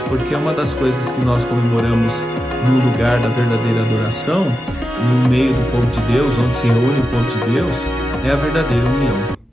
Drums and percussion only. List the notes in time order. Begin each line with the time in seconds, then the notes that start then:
0.06 kick, shaker
0.34 low woodblock, shaker
0.49 shaker
0.63 kick, shaker
0.92 shaker
1.07 low woodblock, shaker
1.21 kick, shaker
1.50 shaker
1.64 shaker
1.79 kick, low woodblock, shaker
2.08 shaker
2.22 shaker
2.37 kick, shaker
2.51 low woodblock
2.65 shaker
2.80 shaker
2.94 kick, shaker
3.23 low woodblock, shaker
3.38 shaker
4.67 kick, shaker
4.96 shaker
5.10 shaker
5.25 kick, low woodblock, shaker
5.54 shaker
5.68 shaker
5.83 kick, shaker
5.97 low woodblock
6.12 shaker
6.26 shaker
6.40 kick, shaker
6.69 low woodblock, shaker
6.84 shaker
6.98 kick, shaker
7.27 shaker
7.42 low woodblock, shaker
7.56 kick, shaker
7.85 shaker
7.99 shaker
8.14 kick, low woodblock, shaker
8.42 shaker
8.57 shaker
8.71 kick, shaker
8.86 low woodblock
9.00 shaker
9.14 shaker
9.29 kick, shaker